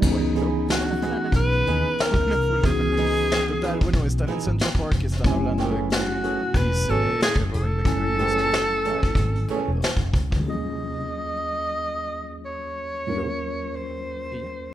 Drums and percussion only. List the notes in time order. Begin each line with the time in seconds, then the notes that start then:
0.02 kick, crash
0.36 closed hi-hat
0.68 snare, closed hi-hat
1.02 closed hi-hat
1.32 kick, closed hi-hat
1.52 closed hi-hat
1.67 closed hi-hat
1.98 snare, closed hi-hat
2.14 kick
2.32 closed hi-hat
2.64 kick, closed hi-hat
2.97 closed hi-hat
3.30 snare, closed hi-hat
3.63 closed hi-hat
3.81 kick
3.93 kick, closed hi-hat
4.28 closed hi-hat
4.59 snare, closed hi-hat
4.75 kick
4.92 kick, closed hi-hat
5.12 snare
5.24 kick, closed hi-hat
5.58 snare, closed hi-hat
5.90 snare, closed hi-hat
6.24 closed hi-hat
6.54 kick, closed hi-hat
6.88 closed hi-hat
7.20 snare, closed hi-hat
7.36 kick
7.54 closed hi-hat
7.85 kick, closed hi-hat
8.19 closed hi-hat
8.38 snare
8.52 snare, closed hi-hat
8.85 closed hi-hat
9.03 kick
9.15 kick, closed hi-hat
9.35 closed hi-hat
9.50 closed hi-hat
9.82 snare, closed hi-hat
9.97 kick
10.14 kick, closed hi-hat
10.32 kick